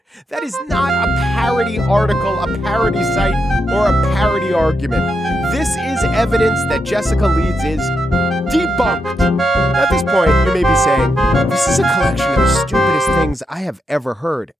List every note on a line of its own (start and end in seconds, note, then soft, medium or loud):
0.35 0.43 A#4 medium
0.53 0.61 C5 medium
0.69 1.04 F2 medium
0.69 1.05 F2 soft
0.69 0.70 F3 soft
0.69 1.03 F3 soft
0.69 1.04 G#3 soft
0.69 1.05 C4 soft
0.69 0.79 F5 medium
0.73 1.06 G4 soft
0.89 1.22 F5 medium
1.05 1.40 C2 soft
1.05 1.40 C3 soft
1.05 1.38 F3 soft
1.05 1.40 G#3 soft
1.05 1.41 C4 soft
1.05 1.41 G4 soft
1.22 1.41 G#5 medium
1.41 1.76 F2 soft
1.41 1.76 F3 soft
1.41 1.75 G#3 soft
1.41 1.76 C4 soft
1.41 1.76 G4 soft
1.41 1.60 G5 medium
1.59 1.67 F5 medium
1.75 2.10 C2 medium
1.75 2.11 C2 medium
1.75 2.10 C3 soft
1.75 2.09 E3 soft
1.75 2.10 G3 soft
1.75 2.11 C4 soft
1.75 2.12 G4 soft
1.75 1.86 E5 medium
1.96 2.03 C#5 medium
2.10 2.46 G1 soft
2.10 2.45 G2 soft
2.10 2.45 E3 soft
2.10 2.45 G3 soft
2.10 2.46 C4 soft
2.10 2.47 G4 soft
2.10 2.44 C5 medium
2.46 2.80 C2 soft
2.46 2.81 C2 soft
2.46 2.81 C3 soft
2.46 2.80 E3 soft
2.46 2.81 G3 soft
2.46 2.81 C4 soft
2.46 2.54 A#4 medium
2.50 2.82 G4 soft
2.63 2.82 C5 medium
2.80 3.16 A#1 medium
2.80 3.16 A#2 medium
2.80 3.15 C#3 soft
2.80 3.16 A#3 soft
2.80 2.88 F5 medium
2.84 3.17 C4 soft
2.84 3.17 F4 medium
2.95 3.30 F5 medium
3.16 3.51 F1 soft
3.16 3.51 F2 soft
3.16 3.50 C#3 soft
3.16 3.51 A#3 soft
3.16 3.51 C4 soft
3.16 3.52 F4 soft
3.33 3.50 G#5 medium
3.50 3.86 A#1 soft
3.50 3.87 C#3 soft
3.50 3.58 G5 medium
3.54 3.87 A#1 soft
3.54 3.87 A#2 soft
3.54 3.87 A#3 soft
3.54 3.88 C4 soft
3.54 3.88 F4 soft
3.68 3.87 F5 medium
3.85 4.21 C2 medium
3.85 4.22 C2 medium
3.85 4.22 C3 medium
3.85 4.19 E3 soft
3.85 4.21 G3 soft
3.85 4.03 E5 medium
3.89 4.22 C4 soft
3.89 4.23 G4 medium
4.04 4.12 C#5 medium
4.20 4.57 G1 soft
4.20 4.57 G2 soft
4.20 4.56 E3 soft
4.20 4.57 G3 soft
4.20 4.71 C5 medium
4.24 4.58 C4 soft
4.24 4.58 G4 soft
4.58 4.93 C2 soft
4.58 4.93 C3 soft
4.58 4.93 E3 soft
4.58 4.93 G3 soft
4.58 4.94 C4 soft
4.63 4.95 G4 soft
4.91 5.09 F5 medium
4.95 5.29 F2 medium
4.95 5.27 F3 soft
4.95 5.29 G#3 soft
4.95 5.29 C4 soft
4.95 5.30 G#4 soft
5.08 5.28 G#5 medium
5.24 5.63 F3 soft
5.24 5.43 G5 medium
5.30 5.64 C2 soft
5.30 5.64 C3 soft
5.30 5.64 G#3 soft
5.30 5.64 C4 soft
5.30 5.65 G#4 soft
5.43 5.52 F5 medium
5.60 5.81 G#5 medium
5.66 5.99 F2 soft
5.66 6.00 F2 soft
5.66 6.00 F3 soft
5.66 6.00 G#3 soft
5.66 6.01 C4 soft
5.70 6.01 G#4 soft
5.78 5.99 G5 medium
5.96 6.33 C#3 soft
5.96 6.15 F5 medium
6.01 6.34 A#1 medium
6.01 6.35 A#1 medium
6.01 6.35 A#2 medium
6.01 6.34 A#3 soft
6.01 6.35 C4 soft
6.01 6.36 F4 medium
6.14 6.23 E5 medium
6.31 6.69 C#3 soft
6.31 6.70 F5 medium
6.36 6.69 F1 soft
6.36 6.70 F1 soft
6.36 6.69 F2 soft
6.36 6.69 A#3 soft
6.36 6.70 C4 soft
6.36 6.71 F4 soft
6.70 7.04 A#1 soft
6.70 7.05 A#1 soft
6.70 7.05 A#2 soft
6.70 7.04 C#3 soft
6.70 7.05 A#3 soft
6.70 7.05 C4 soft
6.70 6.78 A#4 medium
6.74 7.06 F4 soft
6.87 7.04 C5 medium
7.05 7.39 C2 medium
7.05 7.41 C2 medium
7.05 7.41 C3 medium
7.05 7.38 E3 soft
7.05 7.39 G3 soft
7.05 7.41 C4 soft
7.05 7.14 E5 medium
7.10 7.42 G4 soft
7.23 7.60 E5 medium
7.40 7.75 G1 soft
7.40 7.76 G2 soft
7.40 7.74 E3 soft
7.40 7.75 G3 soft
7.40 7.76 C4 soft
7.44 7.77 G4 soft
7.59 7.67 G5 medium
7.76 8.11 C2 soft
7.76 8.11 C3 soft
7.76 8.10 E3 soft
7.76 8.10 G3 soft
7.76 8.11 C4 soft
7.76 8.12 G4 soft
7.76 7.94 F5 medium
7.96 8.04 E5 medium
8.10 8.46 F2 medium
8.10 8.12 F3 soft
8.10 8.44 F3 medium
8.10 8.45 G#3 soft
8.10 8.46 C4 soft
8.10 8.47 G4 medium
8.10 8.28 F5 medium
8.31 8.38 G5 medium
8.45 8.82 C2 soft
8.45 8.82 C3 soft
8.45 8.80 F3 soft
8.45 8.81 G#3 soft
8.45 8.82 C4 soft
8.45 8.97 F5 medium
8.49 8.83 G4 soft
8.83 9.17 F2 soft
8.83 9.18 F2 soft
8.83 9.18 F3 soft
8.83 9.18 G#3 soft
8.83 9.18 C4 soft
8.83 8.93 G4 medium
8.83 9.19 G4 soft
8.83 8.93 A#4 medium
9.04 9.12 G#4 medium
9.04 9.12 C5 medium
9.19 9.34 F2 medium
9.19 9.35 F2 medium
9.19 9.35 F3 medium
9.19 9.35 G#3 medium
9.19 9.35 C4 medium
9.19 9.35 G4 medium
9.19 9.27 C5 medium
9.19 9.27 F5 medium
9.39 9.71 C#5 medium
9.39 9.71 F5 medium
9.55 9.70 C2 medium
9.55 9.70 C2 soft
9.55 9.70 C3 soft
9.55 9.70 F3 soft
9.55 9.70 G#3 soft
9.55 9.71 C4 soft
9.55 9.70 G4 soft
9.73 9.90 F5 medium
9.73 9.90 G#5 medium
9.90 10.05 F2 soft
9.90 10.06 F2 medium
9.90 10.05 F3 soft
9.90 10.05 G#3 soft
9.90 10.05 C4 soft
9.90 10.05 G4 soft
9.90 9.99 C5 medium
9.90 9.99 G5 medium
10.07 10.24 C#5 medium
10.07 10.24 F5 medium
10.26 10.41 C2 medium
10.26 10.41 C3 medium
10.26 10.41 E3 medium
10.26 10.41 G3 medium
10.26 10.41 C4 medium
10.26 10.41 G4 medium
10.26 10.43 C5 medium
10.26 10.44 E5 medium
10.45 10.53 A#4 medium
10.45 10.53 C#5 medium
10.62 10.76 G1 medium
10.62 10.76 G1 soft
10.62 10.76 G2 soft
10.62 10.76 E3 soft
10.62 10.76 G3 soft
10.62 10.76 C4 soft
10.62 10.76 G4 soft
10.62 10.95 G4 medium
10.62 10.98 C5 medium
10.97 11.11 C2 soft
10.97 11.12 C2 soft
10.97 11.11 C3 soft
10.97 11.11 E3 soft
10.97 11.11 G3 soft
10.97 11.11 C4 soft
10.97 11.12 G4 soft
10.97 11.06 G4 medium
10.97 11.06 A#4 medium
11.16 11.23 G1 soft
11.16 11.22 G1 soft
11.16 11.32 G#4 medium
11.16 11.32 C5 medium
11.22 11.27 G#1 soft
11.22 11.28 G#1 medium
11.27 11.31 A1 medium
11.27 11.32 A1 medium
11.32 11.46 A#1 medium
11.32 11.47 A#1 medium
11.32 11.47 A#2 medium
11.32 11.47 C#3 medium
11.32 11.47 A#3 medium
11.32 11.47 C4 medium
11.32 11.47 F4 medium
11.32 11.42 C#5 medium
11.32 11.41 F5 medium
11.51 11.66 C#5 medium
11.51 11.66 F5 medium
11.67 11.81 F1 medium
11.67 11.82 F1 soft
11.67 11.82 F2 soft
11.67 11.82 C#3 soft
11.67 11.82 A#3 soft
11.67 11.82 C4 soft
11.67 11.82 F4 soft
11.67 11.75 C#5 medium
11.67 11.75 G5 medium
11.83 12.00 F5 medium
11.83 12.00 G#5 medium
12.00 12.16 A#1 medium
12.00 12.17 A#1 soft
12.00 12.17 C#3 soft
12.00 12.17 A#3 soft
12.00 12.17 C4 soft
12.00 12.08 C#5 medium
12.00 12.08 G5 medium
12.04 12.17 A#2 soft
12.04 12.17 F4 soft
12.18 12.35 C#5 medium
12.18 12.36 F5 medium
12.36 12.51 C2 medium
12.36 12.52 C3 medium
12.36 12.51 E3 medium
12.36 12.51 G3 medium
12.36 12.52 C4 medium
12.36 12.52 G4 medium
12.36 12.53 C5 medium
12.36 12.53 E5 medium
12.55 12.63 A#4 medium
12.55 12.63 C#5 medium
12.72 12.87 G1 soft
12.72 12.87 G1 medium
12.72 12.87 G2 soft
12.72 12.87 E3 soft
12.72 12.87 G3 soft
12.72 12.87 C4 soft
12.72 12.87 G4 soft
12.72 13.22 G4 medium
12.72 13.22 C5 medium
13.07 13.22 C2 medium
13.07 13.23 C2 soft
13.07 13.22 C3 soft
13.07 13.23 E3 soft
13.07 13.22 G3 soft
13.07 13.23 C4 soft
13.07 13.23 G4 soft
13.29 13.33 D2 soft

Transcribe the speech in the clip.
That is not a parody article, a parody site, or a parody argument. This is evidence that Jessica Leeds is debunked. Now, at this point, you may be saying, This is a collection of the stupidest things I have ever heard.